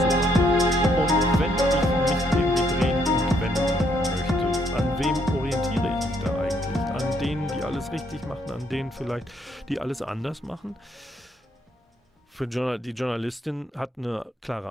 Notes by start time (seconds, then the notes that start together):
Already playing: F1 F3 C4 G#4 F5
0.10 shaker
0.22 shaker
0.35 F4, kick, shaker
0.60 shaker
0.72 shaker
0.84 C4, kick, shaker
1.08 D#4, shaker
1.21 shaker
1.34 kick, shaker
1.58 C#4, shaker
1.71 shaker
1.83 C4, kick, shaker
2.07 shaker
2.20 shaker
2.32 F4, kick, shaker
2.56 shaker
2.69 shaker
2.81 C4, kick, shaker
3.06 D#4, shaker
3.18 shaker
3.30 kick, shaker
3.55 C#4, shaker
3.68 shaker
3.80 C4, kick, shaker
4.05 shaker
4.17 shaker
4.29 F4, kick, shaker
4.54 shaker
4.66 shaker
4.78 C4, kick, shaker
5.03 D#4, shaker
5.15 shaker
5.27 G1 G3, kick, shaker
5.52 C4, shaker
5.63 C#4 A#4, shaker
5.77 A#3, kick, shaker
6.01 shaker
6.14 shaker
6.26 C#4, kick, shaker
6.31 G5
6.50 shaker
6.62 shaker
6.75 A#3, kick, shaker
6.99 C#4, shaker
7.12 shaker
7.24 kick, shaker
7.49 C4, shaker
7.61 shaker
7.73 A#3, kick, shaker
7.98 shaker
8.10 shaker
8.22 C#4, kick, shaker
8.47 shaker
8.60 shaker
8.72 A#3, kick, shaker
8.96 C#4, shaker
9.09 shaker
9.21 D#1 D#3, kick, shaker
9.32 A#3
9.46 C4, shaker
9.59 shaker
9.70 A#3, kick, shaker
9.80 G#4
9.96 shaker
10.08 shaker
10.20 D#4, kick, shaker
10.36 D#5
10.44 shaker
10.57 shaker
10.69 A#3, kick, shaker
10.94 C#4, shaker
11.06 shaker
11.18 kick, shaker
11.43 C4, shaker
11.55 shaker
11.67 A#3, kick, shaker
11.92 shaker
12.05 shaker
12.16 D#4, kick, shaker
12.41 shaker
12.53 shaker
12.65 A#3, kick, shaker
12.89 C#4, shaker
13.02 shaker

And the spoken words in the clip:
so weiter? Und wenn ich mich irgendwie drehen und wenden möchte, an wem orientiere ich mich da eigentlich? An denen, die alles richtig machen, an denen vielleicht, die alles anders machen? Für die Journalistin hat eine klare